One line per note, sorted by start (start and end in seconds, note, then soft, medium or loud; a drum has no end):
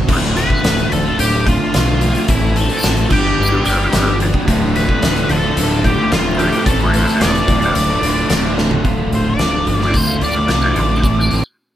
0.07 0.45 D1 loud
0.07 0.49 D2 loud
0.07 0.34 A2 loud
0.07 0.24 D3 loud
0.07 0.22 A3 loud
0.07 0.20 F4 loud
0.07 kick loud
0.07 crash loud
0.22 0.36 D3 medium
0.22 0.37 A3 medium
0.22 0.38 F4 medium
0.22 snare soft
0.35 0.63 A2 medium
0.35 0.64 D3 medium
0.35 0.64 A3 medium
0.35 0.65 F4 loud
0.35 0.88 B4 medium
0.35 0.93 B5 loud
0.35 closed hi-hat medium
0.50 kick medium
0.63 0.82 D1 medium
0.63 1.05 D2 loud
0.63 0.90 A2 medium
0.63 0.79 D3 medium
0.63 0.77 A3 loud
0.63 0.75 F4 loud
0.63 snare loud
0.63 closed hi-hat loud
0.77 0.91 D3 medium
0.77 0.91 A3 medium
0.77 0.91 F4 medium
0.77 closed hi-hat soft
0.91 1.10 D1 medium
0.91 1.18 A4 medium
0.91 1.19 A5 loud
0.91 muted distorted electric guitar stroke soft
0.91 closed hi-hat medium
1.04 1.46 D3 medium
1.04 1.47 A3 medium
1.04 1.48 F4 medium
1.19 1.55 D1 loud
1.19 1.45 G4 medium
1.19 1.48 G5 medium
1.19 closed hi-hat loud
1.46 1.72 A2 medium
1.46 1.73 D3 medium
1.46 1.74 A3 medium
1.46 2.26 F4 medium
1.46 1.75 F4 medium
1.46 2.26 F5 medium
1.46 kick loud
1.46 closed hi-hat medium
1.72 2.10 B1 medium
1.72 2.14 D2 medium
1.72 1.99 A2 medium
1.72 1.89 D3 loud
1.72 1.87 A3 loud
1.72 1.85 F4 loud
1.72 snare loud
1.72 closed hi-hat loud
1.87 2.00 D3 medium
1.87 2.01 A3 medium
1.87 2.02 F4 medium
2.00 2.26 A2 medium
2.00 2.16 D3 medium
2.00 2.14 A3 medium
2.00 2.12 F4 medium
2.00 closed hi-hat medium
2.13 2.28 D3 medium
2.13 2.27 A3 medium
2.13 2.26 F4 medium
2.13 closed hi-hat soft
2.27 2.65 A1 loud
2.27 2.69 A2 loud
2.27 2.70 E3 loud
2.27 2.43 A3 loud
2.27 2.42 C4 loud
2.27 2.55 E4 medium
2.27 2.41 E4 loud
2.27 2.39 A4 loud
2.27 2.58 E5 medium
2.27 kick loud
2.27 closed hi-hat loud
2.40 2.53 A3 medium
2.40 2.54 C4 medium
2.40 2.55 E4 medium
2.40 2.56 A4 medium
2.54 2.82 A3 medium
2.54 2.83 C4 medium
2.54 2.83 E4 medium
2.54 3.08 A4 medium
2.54 2.84 A4 loud
2.54 3.12 A5 medium
2.54 closed hi-hat medium
2.70 closed hi-hat medium
2.81 3.03 A1 medium
2.81 3.08 A2 medium
2.81 3.09 E3 loud
2.81 2.98 A3 medium
2.81 2.97 C4 loud
2.81 2.96 E4 loud
2.81 2.95 A4 loud
2.81 snare loud
2.81 closed hi-hat loud
2.96 3.10 A3 medium
2.96 3.10 C4 medium
2.96 3.09 E4 medium
2.96 3.09 A4 medium
2.96 closed hi-hat medium
3.09 3.29 G1 medium
3.09 3.51 G2 loud
3.09 3.52 D3 medium
3.09 3.25 G3 loud
3.09 3.24 B3 loud
3.09 3.23 D4 loud
3.09 4.17 G4 medium
3.09 3.21 G4 loud
3.09 4.17 G5 medium
3.09 kick loud
3.09 crash loud
3.23 3.63 G3 medium
3.23 3.64 B3 medium
3.23 3.65 D4 medium
3.23 3.66 G4 medium
3.39 3.57 G1 loud
3.64 3.84 G1 medium
3.64 3.91 G3 medium
3.64 3.92 B3 medium
3.64 3.93 D4 medium
3.64 3.93 G4 medium
3.64 closed hi-hat medium
3.91 4.29 G1 medium
3.91 4.33 G2 loud
3.91 4.34 D3 loud
3.91 4.07 G3 medium
3.91 4.06 B3 loud
3.91 4.05 D4 loud
3.91 4.04 G4 loud
3.91 snare loud
3.91 closed hi-hat loud
4.05 4.17 G3 medium
4.05 4.19 B3 medium
4.05 4.19 D4 medium
4.05 4.21 G4 medium
4.18 4.34 G3 medium
4.18 4.34 B3 medium
4.18 4.32 D4 medium
4.18 4.31 G4 medium
4.18 closed hi-hat medium
4.32 4.47 G3 medium
4.32 4.47 B3 medium
4.32 4.46 D4 medium
4.32 4.45 G4 medium
4.32 kick medium
4.45 4.84 D1 loud
4.45 4.88 D2 loud
4.45 4.71 A2 loud
4.45 4.62 D3 loud
4.45 4.61 A3 loud
4.45 4.58 F4 loud
4.45 kick loud
4.45 closed hi-hat loud
4.60 4.73 D3 medium
4.60 4.74 A3 medium
4.60 4.75 F4 medium
4.72 5.01 D2 medium
4.72 5.01 A2 medium
4.72 5.02 D3 medium
4.72 5.03 A3 medium
4.72 5.03 F4 medium
4.72 5.32 B5 loud
4.72 closed hi-hat medium
4.77 5.27 B4 medium
4.89 kick medium
5.01 5.21 D1 medium
5.01 5.43 D2 loud
5.01 5.29 A2 medium
5.01 5.17 D3 medium
5.01 5.16 A3 medium
5.01 5.14 F4 loud
5.01 snare loud
5.01 closed hi-hat loud
5.15 5.29 D3 medium
5.15 5.30 A3 medium
5.15 5.29 F4 medium
5.15 closed hi-hat soft
5.29 5.48 D1 medium
5.29 5.55 D2 medium
5.29 5.56 A2 medium
5.29 5.57 D3 medium
5.29 5.82 A4 medium
5.29 5.81 A5 loud
5.29 muted distorted electric guitar stroke soft
5.29 closed hi-hat medium
5.43 5.83 D3 medium
5.43 5.85 A3 medium
5.43 5.85 F4 medium
5.57 5.93 D1 loud
5.57 5.83 D2 loud
5.57 5.83 A2 loud
5.57 5.84 D3 loud
5.57 closed hi-hat loud
5.83 6.10 D2 medium
5.83 6.10 A2 medium
5.83 6.11 D3 medium
5.83 6.13 A3 medium
5.83 6.12 F4 medium
5.83 6.11 G4 medium
5.83 6.13 G5 medium
5.83 kick medium
5.83 closed hi-hat medium
6.10 6.48 D1 medium
6.10 6.52 D2 medium
6.10 6.37 A2 loud
6.10 6.27 D3 loud
6.10 6.26 A3 loud
6.10 6.38 F4 medium
6.10 6.23 F4 loud
6.10 6.40 F5 loud
6.10 snare loud
6.10 closed hi-hat loud
6.24 6.39 D3 medium
6.24 6.41 A3 medium
6.24 6.41 F4 medium
6.38 6.65 D2 medium
6.38 6.65 A2 medium
6.38 6.55 D3 medium
6.38 6.54 A3 medium
6.38 6.65 G4 medium
6.38 6.64 G5 medium
6.38 closed hi-hat medium
6.42 6.51 F4 medium
6.52 6.67 D3 medium
6.52 6.67 A3 medium
6.52 6.65 F4 medium
6.52 closed hi-hat medium
6.66 7.02 A1 medium
6.66 7.07 A2 loud
6.66 7.08 E3 loud
6.66 6.83 A3 loud
6.66 6.81 C4 loud
6.66 6.80 E4 loud
6.66 7.18 A4 medium
6.66 6.79 A4 loud
6.66 7.23 A5 loud
6.66 kick loud
6.66 closed hi-hat loud
6.80 6.92 A3 medium
6.80 6.93 C4 medium
6.80 6.95 E4 medium
6.80 6.96 A4 medium
6.93 7.20 A2 medium
6.93 7.21 E3 loud
6.93 7.20 A3 medium
6.93 7.21 C4 medium
6.93 7.22 E4 loud
6.93 7.22 A4 medium
6.93 closed hi-hat medium
7.08 closed hi-hat soft
7.20 7.39 E1 medium
7.20 7.46 A2 loud
7.20 7.47 E3 medium
7.20 7.36 A3 loud
7.20 7.35 C4 medium
7.20 7.34 E4 loud
7.20 7.33 A4 loud
7.20 8.54 D5 medium
7.20 8.54 D6 loud
7.20 snare loud
7.20 closed hi-hat loud
7.34 7.48 A3 medium
7.34 7.48 C4 medium
7.34 7.47 E4 medium
7.34 7.46 A4 medium
7.34 closed hi-hat medium
7.47 7.66 D1 medium
7.47 7.89 D2 loud
7.47 7.89 A2 loud
7.47 7.63 D3 loud
7.47 7.62 A3 medium
7.47 7.60 F4 loud
7.47 kick loud
7.47 closed hi-hat loud
7.61 8.02 D3 medium
7.61 8.04 A3 medium
7.61 8.04 F4 medium
7.61 closed hi-hat medium
7.75 7.93 D1 medium
7.75 8.02 D2 loud
7.75 8.02 A2 loud
7.75 8.02 D3 loud
7.75 closed hi-hat loud
8.02 8.20 D1 medium
8.02 8.30 D2 medium
8.02 8.28 A2 medium
8.02 8.29 D3 medium
8.02 8.30 A3 medium
8.02 8.31 F4 medium
8.02 closed hi-hat medium
8.29 8.66 D1 medium
8.29 8.71 D2 loud
8.29 8.55 A2 loud
8.29 8.45 D3 loud
8.29 8.43 A3 loud
8.29 8.42 F4 loud
8.29 snare loud
8.29 closed hi-hat loud
8.43 8.56 D3 medium
8.43 8.57 A3 medium
8.43 8.58 F4 medium
8.56 8.84 D2 medium
8.56 8.83 A2 medium
8.56 8.72 D3 medium
8.56 8.70 A3 medium
8.56 8.68 F4 medium
8.56 snare medium
8.70 8.84 D3 medium
8.70 8.84 A3 medium
8.70 8.83 F4 medium
8.70 floor tom loud
8.83 9.11 D1 medium
8.83 9.36 D2 medium
8.83 9.10 A2 medium
8.83 9.11 D3 loud
8.83 9.13 A3 loud
8.83 9.13 F4 loud
8.83 kick loud
8.83 closed hi-hat medium
9.11 9.39 D1 loud
9.11 9.38 A2 medium
9.11 9.26 D3 medium
9.11 9.26 A3 medium
9.11 9.23 F4 medium
9.11 9.27 C5 medium
9.11 closed hi-hat medium
9.24 9.38 D3 medium
9.24 9.40 A3 medium
9.24 9.40 F4 medium
9.30 9.81 D5 medium
9.38 9.66 D1 medium
9.38 10.07 D2 medium
9.38 10.08 A2 medium
9.38 9.81 D3 medium
9.38 9.80 A3 medium
9.38 9.78 F4 medium
9.38 snare loud
9.38 closed hi-hat medium
9.66 9.93 G1 medium
9.66 9.80 A2 medium
9.66 9.79 D3 medium
9.66 9.80 A3 medium
9.66 9.79 F4 medium
9.66 closed hi-hat medium
9.79 10.08 D3 medium
9.79 10.08 A3 medium
9.79 10.05 F4 medium
9.79 9.97 D5 medium
9.79 muted clean electric guitar stroke medium
9.79 snare soft
9.94 10.20 D2 medium
9.94 10.22 C5 medium
9.94 kick loud
9.94 closed hi-hat medium
10.06 10.21 D3 medium
10.06 10.22 A3 medium
10.06 10.22 F4 medium
10.21 10.48 D2 medium
10.21 10.48 A2 medium
10.21 10.37 D3 medium
10.21 10.35 A3 medium
10.21 10.33 F4 medium
10.21 11.44 D5 medium
10.21 closed hi-hat medium
10.34 10.48 D3 medium
10.34 10.50 A3 medium
10.34 10.50 F4 medium
10.48 10.76 C2 medium
10.48 11.02 D2 medium
10.48 10.74 A2 medium
10.48 10.76 D3 loud
10.48 10.77 A3 medium
10.48 10.77 F4 loud
10.48 snare loud
10.48 closed hi-hat medium
10.75 11.03 A1 medium
10.75 11.01 A2 medium
10.75 10.91 D3 medium
10.75 10.90 A3 medium
10.75 10.88 F4 medium
10.75 closed hi-hat medium
10.89 11.04 D3 medium
10.89 11.04 A3 medium
10.89 11.02 F4 medium
10.89 muted clean electric guitar stroke medium
11.02 11.30 A1 medium
11.02 11.44 A2 medium
11.02 11.44 E3 medium
11.02 11.29 A3 medium
11.02 11.30 C4 medium
11.02 11.30 E4 loud
11.02 11.32 A4 loud
11.02 kick loud
11.02 closed hi-hat medium
11.29 11.44 A1 medium
11.29 11.44 A3 medium
11.29 11.44 C4 medium
11.29 11.43 E4 medium
11.29 11.43 A4 medium
11.29 closed hi-hat medium